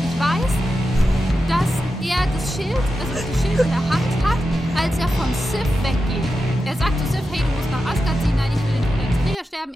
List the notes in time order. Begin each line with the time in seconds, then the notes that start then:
Already playing: E1 E2
0.42 B0 B1, kick, open hi-hat
0.99 F#1 F#2, kick, open hi-hat
1.29 E1 E2, kick
1.58 B0 B1, snare, open hi-hat
2.16 D1 D2, kick, open hi-hat
2.46 B0 B1
2.75 B0 B1, kick, open hi-hat
3.34 E1 E2, kick, open hi-hat
3.91 B0 B1, snare, open hi-hat
4.20 E1 E2, kick
4.37 snare
4.51 snare
4.78 mid tom
4.93 floor tom
5.06 B0 B1, kick, crash
5.65 F#1 F#2, kick, open hi-hat
5.93 E1 E2, kick
6.22 B0 B1, snare, open hi-hat
6.80 D1 D2, kick, open hi-hat
7.08 B0 B1
7.36 B0 B1, kick, open hi-hat
7.96 E1 E2, kick, open hi-hat
8.24 A1 A2, kick
8.55 snare, open hi-hat
8.82 B0 B1, kick
9.10 E1 E2, kick, open hi-hat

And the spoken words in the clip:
Ich weiß, dass er das Schild, also das Schild in der Hand hat, als er von Sif weggeht. Er sagt zu Sif, hey, du musst nach Asgard ziehen. Nein, ich will den Tod eines Kriegers sterben.